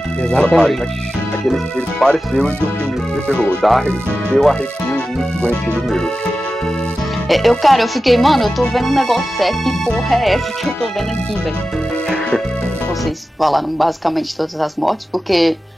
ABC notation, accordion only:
X:1
M:4/4
L:1/8
Q:1/4=165
K:E
V:1 name="Accordion"
e6 [eg]2 | [Be]2 [Bf] [eg] [Be] [df] [Be]2 | [Gc]3 [GB] [GB]2 [Bd]2 | [ce]2 [eg] [fa] [cf]2 [ce] [Bd] |
[Ac]6 [Ad]2 | [ce]2 [eg] [fa] [ce]2 [eg] [fa] | [ac']6 [ea]2 | [Be]2 [Bf] [eg]3 [Be] [ce]- |
[ce]6- [ce] z |]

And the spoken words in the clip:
Exatamente. Aquele espírito pareceu de um filme de terror. Dá, deu arrepios conhecidos meus. É, Eu, cara, eu fiquei, mano, eu tô vendo um negócio sério. Que porra é essa que eu tô vendo aqui, velho? Vocês falaram basicamente todas as mortes, porque